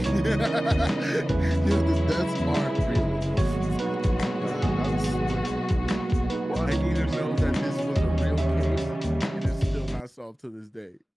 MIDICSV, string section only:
0, 0, Header, 1, 2, 480
1, 0, Start_track
1, 0, Key_signature, 5, "minor"
1, 0, Tempo, 833333
1, 25, Time_signature, 4, 2, 24, 8
1, 5762, End_track
2, 0, Start_track
2, 0, Title_t, "String section"
2, 0, Program_c, 0, 48
2, 23, Note_on_c, 0, 52, 62
2, 23, Note_on_c, 0, 75, 80
2, 24, Note_on_c, 0, 59, 64
2, 26, Note_on_c, 0, 49, 78
2, 737, Note_off_c, 0, 52, 0
2, 737, Note_off_c, 0, 75, 0
2, 738, Note_off_c, 0, 59, 0
2, 745, Note_on_c, 0, 54, 71
2, 745, Note_on_c, 0, 64, 89
2, 746, Note_on_c, 0, 56, 74
2, 1927, Note_off_c, 0, 49, 0
2, 1933, Note_off_c, 0, 54, 0
2, 1934, Note_off_c, 0, 64, 0
2, 1943, Note_on_c, 0, 54, 68
2, 1945, Note_on_c, 0, 47, 78
2, 1946, Note_on_c, 0, 66, 83
2, 3843, Note_off_c, 0, 56, 0
2, 3845, Note_off_c, 0, 54, 0
2, 3846, Note_off_c, 0, 47, 0
2, 3846, Note_off_c, 0, 66, 0
2, 3865, Note_on_c, 0, 61, 80
2, 3866, Note_on_c, 0, 49, 75
2, 3867, Note_on_c, 0, 47, 65
2, 3867, Note_on_c, 0, 59, 65
2, 4579, Note_off_c, 0, 49, 0
2, 4579, Note_off_c, 0, 59, 0
2, 4586, Note_on_c, 0, 55, 71
2, 4587, Note_on_c, 0, 49, 81
2, 5762, Note_off_c, 0, 47, 0
2, 5762, Note_off_c, 0, 49, 0
2, 5762, Note_off_c, 0, 55, 0
2, 5762, Note_off_c, 0, 61, 0
2, 5762, End_track
0, 0, End_of_file